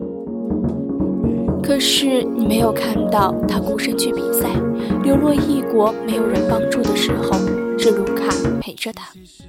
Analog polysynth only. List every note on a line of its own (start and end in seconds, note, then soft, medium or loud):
0.02 0.24 A#3 medium
0.02 0.24 F4 medium
0.02 0.24 G#4 medium
0.02 0.24 A#4 medium
0.26 0.97 A#3 medium
0.26 0.97 F4 medium
0.26 0.97 G#4 medium
0.26 0.97 C#5 medium
0.99 1.59 A#3 medium
0.99 1.59 F4 medium
0.99 1.59 G#4 medium
0.99 1.59 C#5 loud
1.62 2.19 A#3 medium
1.62 2.19 F4 medium
1.62 2.19 G#4 medium
1.62 2.19 C#5 medium
2.21 2.92 A#3 medium
2.21 2.92 F4 medium
2.21 2.92 G#4 medium
2.21 2.92 C#5 medium
2.94 3.89 A#3 medium
2.94 3.89 F4 medium
2.94 3.89 G#4 medium
2.94 3.89 C#5 medium
3.92 4.14 A#3 medium
3.92 4.14 F4 medium
3.92 4.14 G#4 medium
3.92 4.14 A#4 medium
4.16 4.87 A#3 medium
4.16 4.87 F4 medium
4.16 4.87 G#4 medium
4.16 4.87 C#5 medium
4.89 5.85 A#3 medium
4.89 5.85 F4 medium
4.89 5.85 G#4 medium
4.89 5.84 C#5 loud
5.87 6.09 A#3 medium
5.87 6.09 F4 medium
5.87 6.09 G#4 medium
5.87 6.09 A#4 medium
6.11 6.82 A#3 medium
6.11 6.82 F4 medium
6.11 6.82 G#4 medium
6.11 6.82 C#5 medium
6.84 7.80 A#3 medium
6.84 7.80 F4 medium
6.84 7.80 G#4 medium
6.84 7.80 C#5 loud
7.82 8.04 A#3 medium
7.82 8.04 F4 medium
7.82 8.04 G#4 medium
7.82 8.04 A#4 medium
8.07 8.62 A#3 medium
8.07 8.62 F4 medium
8.07 8.62 G#4 medium
8.07 8.62 C#5 medium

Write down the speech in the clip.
可是你没有看到他孤身去比赛，流落异国没有人帮助的时候，是卢卡陪着他，